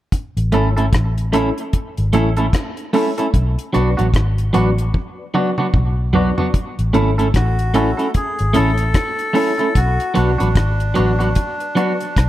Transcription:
0.12 kick, closed hi-hat
0.37 fingered electric bass A1, closed hi-hat
0.52 fingered electric bass G#1, clean electric guitar A3 C#4 E4 A4, reed electric piano C#4 E4 A4 C#5, closed hi-hat
0.77 clean electric guitar A3 C#4 E4 A4, closed hi-hat
0.93 fingered electric bass A1, kick, cross-stick, closed hi-hat
1.18 closed hi-hat
1.32 clean electric guitar A3 C#4 E4 A4, reed electric piano C#4 E4 A4 C#5, closed hi-hat
1.58 closed hi-hat
1.73 kick, closed hi-hat
1.97 fingered electric bass G#1, reed electric piano A4 C#5, closed hi-hat
2.13 fingered electric bass A1, clean electric guitar A3 C#4 E4 A4, reed electric piano C#4 E4 A4 C#5, closed hi-hat
2.37 clean electric guitar A3 C#4 E4 A4, closed hi-hat
2.53 kick, cross-stick, closed hi-hat
2.77 closed hi-hat
2.93 clean electric guitar A3 C#4 E4 A4, reed electric piano C#4 E4 A4 C#5, open hi-hat
3.17 clean electric guitar A3 C#4 E4 A4, reed electric piano C#4 E4 A4 C#5, closed hi-hat
3.34 fingered electric bass B1, kick, closed hi-hat
3.59 closed hi-hat
3.73 fingered electric bass B1, clean electric guitar F#3 B3 D4 F#4, reed electric piano D4 F#4 B4 D5, closed hi-hat
3.97 fingered electric bass A1, clean electric guitar F#3 B3 D4 F#4, closed hi-hat
4.14 fingered electric bass G#1, kick, cross-stick, closed hi-hat
4.38 closed hi-hat
4.53 fingered electric bass A1, clean electric guitar F#3 B3 D4 F#4, reed electric piano D4 F#4 B4 D5, closed hi-hat
4.78 closed hi-hat
4.94 kick, high tom
5.19 reed electric piano B4 D5
5.34 clean electric guitar F#3 B3 D4 F#4, reed electric piano D4 F#4 B4 D5, mid tom
5.58 clean electric guitar F#3 B3 D4 F#4, mid tom
5.74 fingered electric bass B1, kick, mid tom
6.13 clean electric guitar F#3 B3 D4 F#4, reed electric piano D4 F#4 B4 D5, floor tom
6.38 clean electric guitar F#3 B3 D4 F#4, reed electric piano D4 F#4 B4, floor tom
6.54 kick, closed hi-hat
6.79 fingered electric bass A1, closed hi-hat
6.93 fingered electric bass G#1, clean electric guitar A3 C#4 E4 A4, reed electric piano C#4 E4 A4 C#5, closed hi-hat
7.18 clean electric guitar A3 C#4 E4 A4, closed hi-hat
7.34 fingered electric bass A1, melodica F#4, kick, cross-stick, closed hi-hat
7.59 closed hi-hat
7.74 clean electric guitar A3 C#4 E4 A4, reed electric piano C#4 E4 A4 C#5, closed hi-hat
7.97 clean electric guitar A3 C#4 E4 A4, closed hi-hat
8.14 melodica G#4, kick, closed hi-hat
8.39 fingered electric bass G#1, reed electric piano A4 C#5, closed hi-hat
8.53 fingered electric bass A1, clean electric guitar A3 C#4 E4 A4, reed electric piano C#4 E4 A4 C#5, melodica A4, closed hi-hat
8.78 closed hi-hat
8.94 kick, cross-stick, closed hi-hat
9.19 closed hi-hat
9.33 clean electric guitar A3 C#4 E4 A4, reed electric piano C#4 E4 A4 C#5, open hi-hat
9.58 clean electric guitar A3 C#4 E4 A4, reed electric piano C#4 A4 C#5, closed hi-hat
9.75 fingered electric bass B1, melodica F#4, kick, closed hi-hat
10.00 closed hi-hat
10.14 fingered electric bass B1, clean electric guitar F#3 B3 D4 F#4, reed electric piano D4 F#4 B4 D5, melodica D4, closed hi-hat
10.38 fingered electric bass A1, clean electric guitar F#3 B3 D4 F#4, closed hi-hat
10.55 fingered electric bass G#1, kick, cross-stick, closed hi-hat
10.80 closed hi-hat
10.94 fingered electric bass A1, clean electric guitar F#3 B3 D4 F#4, reed electric piano D4 F#4 B4 D5, closed hi-hat
11.19 clean electric guitar F#3 B3 D4 F#4, closed hi-hat
11.35 kick, closed hi-hat
11.60 reed electric piano B4 D5, closed hi-hat
11.75 clean electric guitar F#3 B3 D4 F#4, reed electric piano D4 F#4 B4 D5, closed hi-hat
12.00 closed hi-hat
12.16 fingered electric bass B1, kick, cross-stick, closed hi-hat

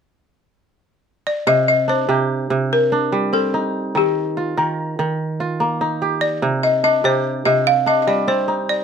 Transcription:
1.27 balafon D5
1.47 kora C3, balafon D#5
1.68 balafon D#5
1.88 kora D4, balafon C5
2.09 kora C3 G4
2.50 kora C3
2.73 balafon A#4
2.92 kora D4
3.12 kora G3
3.33 kora C4, balafon A4
3.54 kora D#4
3.95 kora D#3, balafon G4
4.37 kora F4
4.57 kora D#3 A#4
4.99 kora D#3
5.40 kora F4
5.60 kora A#3
5.81 kora D#4
6.02 kora G4
6.21 balafon D5
6.42 kora C3
6.63 balafon D#5
6.84 kora D4, balafon D#5
7.04 kora C3 G4, balafon C5
7.45 kora C3, balafon D#5
7.67 balafon F5
7.86 kora D4, balafon D#5
8.02 balafon D#5
8.07 kora G3, balafon D5
8.28 kora C4, balafon C5
8.48 kora D#4
8.69 balafon D5

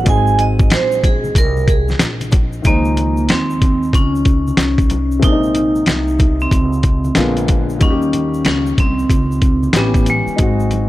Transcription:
0.04 upright bass G#1, upright piano F#3 G#3 C4, kick, closed hi-hat, shaker
0.08 upright piano D#4 G#4, vibraphone G#5
0.27 shaker
0.39 vibraphone D#5, closed hi-hat, shaker
0.59 kick, shaker
0.70 upright bass A#1, vibraphone C5, snare, closed hi-hat, shaker
0.92 shaker
1.04 vibraphone G#4, kick, closed hi-hat, high conga, low conga, shaker
1.24 high conga, shaker
1.35 upright bass C2, vibraphone A#4, kick, closed hi-hat, shaker
1.57 high conga, shaker
1.68 vibraphone G#4, kick, closed hi-hat, shaker
1.88 snare, high conga, shaker
1.99 upright bass A#1, snare, closed hi-hat, shaker
2.21 closed hi-hat, high conga, shaker
2.32 kick, closed hi-hat, low conga, shaker
2.53 shaker
2.62 upright bass C#2, upright piano D#3 F3 G#3, kick, closed hi-hat, shaker
2.66 vibraphone A#3, upright piano D#4 C5
2.85 shaker
2.97 closed hi-hat, low conga, shaker
3.17 shaker
3.29 upright bass D#2, vibraphone C4, snare, closed hi-hat, shaker
3.50 shaker
3.62 kick, closed hi-hat, high conga, low conga, shaker
3.83 shaker
3.93 upright bass C#2, vibraphone C#4, kick, closed hi-hat, shaker
4.15 shaker
4.25 kick, closed hi-hat, shaker
4.47 high conga, shaker
4.57 upright bass C2, snare, closed hi-hat, shaker
4.78 kick, closed hi-hat, shaker
4.90 closed hi-hat, low conga, shaker
5.12 shaker
5.19 upright bass A#1, upright piano C3 G#3 A#3, kick, closed hi-hat, shaker
5.24 upright piano C4 D4, vibraphone D#4
5.32 upright piano D#4
5.43 shaker
5.55 closed hi-hat, low conga, shaker
5.75 shaker
5.86 upright bass C2, snare, closed hi-hat, shaker
6.08 shaker
6.19 kick, closed hi-hat, high conga, low conga, shaker
6.40 vibraphone C4, shaker
6.51 upright bass C#2, kick, closed hi-hat, shaker
6.73 shaker
6.83 kick, closed hi-hat, shaker
7.04 high conga, shaker
7.15 upright bass A#1, upright piano D3 G#3 A#3 B3 F4, snare, closed hi-hat, shaker
7.37 closed hi-hat, shaker
7.48 kick, closed hi-hat, low conga, shaker
7.70 shaker
7.78 upright bass D#2, upright piano D#3 G3 A#3, kick, closed hi-hat, shaker
7.82 vibraphone C#4, upright piano D#4 F#4
7.90 upright piano G4
8.02 shaker
8.13 closed hi-hat, low conga, shaker
8.34 shaker
8.45 upright bass C#2, vibraphone C#4, snare, closed hi-hat, shaker
8.66 shaker
8.78 upright bass C2, vibraphone C4, kick, closed hi-hat, high conga, low conga, shaker
8.99 shaker
9.09 upright bass C#2, kick, closed hi-hat, shaker
9.32 shaker
9.42 kick, closed hi-hat, shaker
9.63 high conga, shaker
9.73 upright bass A1, upright piano E3 B3 C#4 G4, snare, closed hi-hat, shaker
9.77 vibraphone B3
9.94 kick, closed hi-hat, shaker
10.06 vibraphone G#3, closed hi-hat, low conga, shaker
10.27 muted upright bass stroke, shaker
10.36 upright bass G#1, upright piano F#3 G#3 D#4, kick, closed hi-hat, shaker
10.41 upright piano C4 F#4
10.60 shaker
10.71 closed hi-hat, low conga, shaker

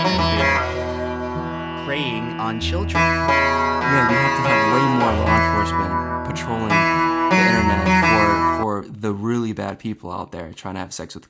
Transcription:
Already playing: tanpura E2 B2 E3
0.04 sitar F#3
0.12 tanpura E2
0.18 sitar E3
0.36 sitar C#3 E3
0.55 sitar B2
0.73 tanpura B2
1.34 tanpura E3
1.97 tanpura E3
2.60 tanpura E2
2.95 sitar E3
3.23 tanpura B2
3.28 sitar C#3
3.81 sitar B2, tanpura E3
4.09 sitar C#3
4.44 sitar C#3, tanpura E3
5.00 sitar B2
5.08 tanpura E2
5.26 sitar E3
5.69 tanpura B2
6.32 tanpura E3
6.70 sitar E3
6.93 tanpura E3
7.31 sitar F#3
7.55 tanpura E2
7.86 sitar F#3
8.02 sitar E3
8.17 tanpura B2

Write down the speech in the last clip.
and they're preying on children. Yeah, we have to have way more law enforcement patrolling the internet for for the really bad people out there trying to have sex with